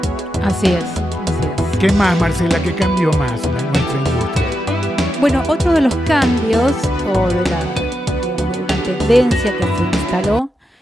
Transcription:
Already playing: analog synth pad E3 G#3 B3 F#4
0.03 analog synth bass E2, synth arpeggio sound G#3, analog polysynth E4 F#4 G#4 C#5, kick, closed hi-hat
0.19 synth arpeggio sound G#4, closed hi-hat
0.34 analog synth bass E2, analog polysynth E4 F#4 G#4 B4, synth arpeggio sound G#4, closed hi-hat, mid tom
0.49 synth arpeggio sound F#4, closed hi-hat
0.65 analog synth bass E2, synth arpeggio sound E4, analog polysynth E4 F#4 G#4 B4, snare, closed hi-hat
0.80 synth arpeggio sound B3, closed hi-hat
0.96 analog synth bass E2, synth arpeggio sound G#3, closed hi-hat
1.11 analog polysynth E4 F#4 G#4 B4, synth arpeggio sound G#4, closed hi-hat
1.27 analog synth bass E2, analog polysynth E4 F#4 G#4 B4, synth arpeggio sound G#4, closed hi-hat, high tom
1.42 synth arpeggio sound F#4, closed hi-hat, high tom
1.58 analog synth bass E2, synth arpeggio sound E4, analog polysynth E4 F#4 G#4 B4, closed hi-hat
1.73 synth arpeggio sound B3, closed hi-hat, mid tom
1.89 analog synth bass E2, analog synth pad E3 G3 B3 E4, analog polysynth B3 E4 G4 B4, synth arpeggio sound B4, kick, closed hi-hat, crash
2.04 synth arpeggio sound G4, closed hi-hat
2.20 analog synth bass B1, analog polysynth B3 E4 G4 B4, synth arpeggio sound E4, closed hi-hat, mid tom
2.35 synth arpeggio sound B3, closed hi-hat
2.51 analog synth bass E2, analog polysynth B3 E4 G4 C#5, synth arpeggio sound B4, snare, closed hi-hat
2.66 synth arpeggio sound G4, closed hi-hat
2.81 analog synth bass E2, analog polysynth B3 E4 G4 B4, synth arpeggio sound B4, lead electric guitar B4, kick, closed hi-hat
2.97 synth arpeggio sound G4, closed hi-hat
3.12 analog synth bass E2, analog polysynth B3 E4 G4 B4, synth arpeggio sound E4, kick, closed hi-hat
3.28 synth arpeggio sound B3, closed hi-hat
3.43 analog synth bass E2, analog polysynth B3 E4 G4 B4, synth arpeggio sound B4, closed hi-hat
3.59 synth arpeggio sound G4, closed hi-hat
3.74 analog synth bass E2, analog polysynth B3 E4 G4 A4, lead electric guitar G4, synth arpeggio sound B4, snare, closed hi-hat
3.90 synth arpeggio sound G4, closed hi-hat
4.05 analog synth bass E2, analog polysynth B3 E4 G4 A4, synth arpeggio sound E4, open hi-hat
4.21 synth arpeggio sound B3, closed hi-hat
4.36 analog synth bass G2, analog polysynth B3 E4 G4 B4, lead electric guitar F#4, synth arpeggio sound B4, kick, closed hi-hat
4.52 synth arpeggio sound G4, closed hi-hat
4.67 analog synth bass G2, analog polysynth B3 E4 G4 B4, lead electric guitar E4, synth arpeggio sound B4, closed hi-hat
4.83 synth arpeggio sound G4, closed hi-hat
4.98 analog synth bass E2, analog polysynth B3 E4 G4 C#5, synth arpeggio sound E4, snare, closed hi-hat
5.14 synth arpeggio sound B3, closed hi-hat
5.29 analog synth bass E2, analog polysynth B3 E4 G4 B4, synth arpeggio sound B4, kick, closed hi-hat
5.44 synth arpeggio sound G4, closed hi-hat
5.60 analog synth bass E2, analog polysynth B3 E4 G4 B4, synth arpeggio sound B4, kick, closed hi-hat
5.75 synth arpeggio sound G4, closed hi-hat
5.91 analog synth bass E2, analog polysynth B3 E4 G4 B4, synth arpeggio sound E4, closed hi-hat
6.06 synth arpeggio sound B3, closed hi-hat, mid tom
6.22 analog synth bass E2, analog polysynth B3 E4 G4 A4, synth arpeggio sound B4, snare, closed hi-hat
6.37 synth arpeggio sound G4, closed hi-hat
6.52 analog synth bass E2, analog polysynth B3 E4 G4 A4, synth arpeggio sound B4, open hi-hat
6.68 synth arpeggio sound G4, closed hi-hat
6.83 analog synth bass D2, analog synth pad D3 F#5, analog polysynth B3 D4 F#4 B4, synth arpeggio sound D4, kick, closed hi-hat
6.99 synth arpeggio sound B3, closed hi-hat
7.14 analog synth bass A1, analog polysynth B3 D4 F#4 B4, synth arpeggio sound B4, closed hi-hat, mid tom
7.30 synth arpeggio sound F#4, closed hi-hat
7.45 analog synth bass D2, analog polysynth B3 D4 F#4 C#5, synth arpeggio sound B4, snare, closed hi-hat
7.61 synth arpeggio sound F#4, closed hi-hat
7.76 analog synth bass D2, analog polysynth B3 D4 F#4 B4, synth arpeggio sound D4, lead electric guitar B4, kick, closed hi-hat
7.92 synth arpeggio sound B3, closed hi-hat
8.07 analog synth bass D2, analog polysynth B3 D4 F#4 B4, synth arpeggio sound B4, kick, closed hi-hat
8.23 synth arpeggio sound F#4, closed hi-hat
8.38 analog synth bass D2, analog polysynth B3 D4 F#4 B4, synth arpeggio sound B4, closed hi-hat
8.54 synth arpeggio sound F#4, closed hi-hat
8.69 analog synth bass D2, analog polysynth B3 D4 F#4 A4, synth arpeggio sound D4, lead electric guitar G4, snare, closed hi-hat
8.85 synth arpeggio sound B3, closed hi-hat
9.00 analog synth bass D2, analog polysynth B3 D4 F#4 A4, synth arpeggio sound B4, open hi-hat
9.16 synth arpeggio sound F#4, closed hi-hat
9.31 analog synth bass F#2, analog polysynth B3 D4 F#4 B4, analog synth pad E4, lead electric guitar F#4, synth arpeggio sound B4, kick, closed hi-hat
9.47 synth arpeggio sound F#4, closed hi-hat
9.62 analog synth bass F#2, analog polysynth B3 D4 F#4 B4, synth arpeggio sound D4, lead electric guitar E4, closed hi-hat, mid tom
9.78 synth arpeggio sound B3, closed hi-hat
9.93 analog synth bass D2, analog polysynth B3 D4 F#4 C#5, synth arpeggio sound B4, snare, closed hi-hat
10.08 synth arpeggio sound F#4, closed hi-hat
10.24 analog synth bass D2, analog polysynth B3 D4 F#4 B4, synth arpeggio sound B4, kick, closed hi-hat

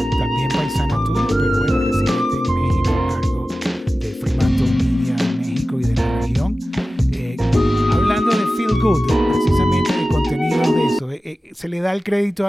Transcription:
Already playing: fingered electric bass A#1, tine electric piano A3 C4 D4 F4 G4 A4 A#4, flute A#5
0.12 kick, closed hi-hat
0.38 shaker
0.50 finger snap, closed hi-hat, shaker
0.54 snare
0.76 kick, shaker
0.90 fingered electric bass A1, flute D6, closed hi-hat
1.15 clean electric guitar C4 F4 A#4, snare, shaker
1.29 fingered electric bass G1, tine electric piano C4 D4 F4 A4 A#4, flute F6, closed hi-hat, shaker
1.54 shaker
1.68 tine electric piano A3 C4 D4 F4 C5, flute E6, kick, closed hi-hat, shaker
1.92 fingered electric bass G1, shaker
2.06 flute D6, finger snap, snare, closed hi-hat, shaker
2.31 muted fingered electric bass stroke, shaker
2.45 fingered electric bass F1, flute C6, closed hi-hat, shaker
2.70 kick, shaker
2.84 clean electric guitar B3 E4 A#4, kick, closed hi-hat, shaker
2.97 clean electric guitar C4 F4
3.10 shaker
3.23 fingered electric bass E1, kick, closed hi-hat, shaker
3.49 snare, shaker
3.61 finger snap, closed hi-hat, shaker
3.66 snare
3.87 kick, shaker
4.01 open hi-hat, shaker
4.26 kick, snare, shaker
4.40 fingered electric bass G1, tine electric piano F3 A3 A#3 C4, kick, closed hi-hat, crash, shaker
4.66 shaker
4.80 kick, closed hi-hat, shaker
5.05 shaker
5.18 finger snap, snare, closed hi-hat, shaker
5.43 shaker
5.57 muted fingered electric bass stroke, closed hi-hat, shaker
5.83 fingered electric bass A#1, shaker
5.96 clean electric guitar C4 F4 A#4, kick, closed hi-hat, shaker
6.22 shaker
6.35 kick, closed hi-hat, shaker
6.60 shaker
6.73 finger snap, muted fingered electric bass stroke, closed hi-hat, shaker
6.78 snare
6.99 fingered electric bass C2, kick, shaker
7.13 closed hi-hat
7.38 fingered electric bass A1, clean electric guitar C4 F4 A#4, snare, shaker
7.53 fingered electric bass G#1, tine electric piano A#3 B3 D#4 F#4 G#4, flute D#6, kick, closed hi-hat, crash, shaker
7.77 shaker
7.92 kick, closed hi-hat
8.16 muted fingered electric bass stroke, shaker
8.30 finger snap, snare, closed hi-hat, shaker
8.55 shaker
8.69 fingered electric bass B1, flute C#6, closed hi-hat
8.94 shaker
9.08 tine electric piano A#3 B3 D#4 F#4 G#4, clean electric guitar B3 F#4 A#4, flute B5, kick, closed hi-hat, shaker
9.33 muted fingered electric bass stroke, shaker
9.47 fingered electric bass F#1, flute B5, kick, closed hi-hat
9.72 shaker
9.85 flute A#5, finger snap, closed hi-hat, shaker
9.89 snare
10.11 kick, shaker
10.25 flute F#5, closed hi-hat
10.50 clean electric guitar B3 F#4 A#4, snare, shaker
10.64 tine electric piano A#3 B3 D#4 F#4 G#4, flute A#5, closed hi-hat, shaker
10.89 shaker

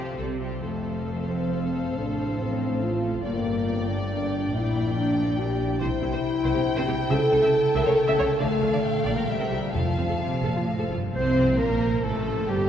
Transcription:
Already playing: cello section C3, harp C3 A3 F4, viola section F3 C4, violin section G4 C5
0.03 harp A4
0.17 double bass section C2, cello section C3, harp C3, viola section G3 C4, violin section A4
0.34 harp C4
0.41 viola section G3 C4, violin section G4
0.50 harp E4 G4
0.63 double bass section F1, cello section F2, harp F2, french horn section A3, viola section A4, violin section C5 F5
0.87 harp C4
1.09 harp A4
1.29 french horn section C4, harp C5
1.52 french horn section C4, harp A4
1.74 harp F4
1.96 double bass section A1, cello section A2, harp A2, french horn section D4
2.18 harp C4
2.39 french horn section C4, harp A4
2.61 harp C5
2.82 french horn section F4, harp A4
3.04 harp F4
3.25 double bass section G1, harp G2, cello section G2, french horn section A#3, violin section D5 G5, viola section D5
3.47 harp D4
3.68 harp A#4
3.89 french horn section D4, harp D5
4.11 french horn section D4, harp A#4
4.33 harp G4
4.54 double bass section A#1, cello section A#2, harp A#2, french horn section E4, violin section G5
4.74 harp D4
4.95 french horn section D4, harp A#4
5.17 harp D5
5.38 french horn section G4, harp A#4
5.60 harp G4
5.80 double bass section C2, cello section C3, harp C3, french horn section E4, viola section C5, violin section G5
6.02 double bass section C2, cello section C3, harp C4, viola section E4
6.12 cello section C3, viola section C5
6.23 harp G4
6.44 double bass section C2, cello section C3, viola section C5, harp C5
6.55 cello section C3, viola section G4
6.66 harp G4
6.77 cello section C3, viola section C5
6.87 double bass section C2, cello section C3, harp C4, viola section G4
7.10 double bass section C#2, cello section C#3, harp C#3, french horn section A4, viola section E5, violin section A5
7.32 double bass section C#2, cello section C#3, harp A3, viola section A4
7.42 cello section C#3, viola section E5
7.54 harp A4
7.75 double bass section C#2, cello section C#3, harp G4, french horn section A#4, viola section E5
7.86 cello section C#3, viola section C#5
7.97 french horn section A4, harp A4
8.08 cello section C#3, viola section E5
8.18 double bass section C#2, cello section C#3, harp G4, viola section C#5
8.39 double bass section D2, cello section D3, harp D3, french horn section A3, viola section D5, violin section F5
8.62 double bass section D2, cello section D3, viola section F4, harp F4 A4
8.73 cello section D3, viola section D5
8.84 harp A#2, violin section G5
9.05 double bass section A#1, cello section A#2, french horn section A#3, harp F4 A#4, viola section D5
9.17 cello section A#2, viola section A#4
9.27 harp C3, french horn section G3, violin section E5
9.40 cello section C3, viola section A#4
9.51 double bass section C2, cello section C3, harp E4 A#4, viola section G4
9.73 double bass section F1, timpani F2, cello section F2, french horn section F3, harp F3, viola section A4, violin section F5 A5
9.97 double bass section F1, cello section F2, viola section C4, harp F4
10.09 cello section F2, viola section A4
10.21 cello section C3, harp C5
10.44 double bass section F1, cello section A#2, viola section A4, harp F5
10.56 viola section F4
10.67 cello section A2, harp C5
10.79 viola section A4
10.91 double bass section F1, cello section G2, viola section F4, harp A4
10.96 harp F3
11.01 harp C4
11.05 harp F4
11.10 viola section C4, harp A4
11.14 double bass section C2, cello section C3, violin section C5, clarinet C5
11.58 double bass section A#1, cello section A#2, viola section A#3, clarinet A#4, violin section A#4
12.03 double bass section A1, cello section A2, viola section A3, violin section A4, clarinet A4
12.31 harp A2
12.35 harp C4
12.39 harp F4
12.44 violin section G4, harp A4
12.48 double bass section G1, cello section G2, viola section G3, clarinet G4

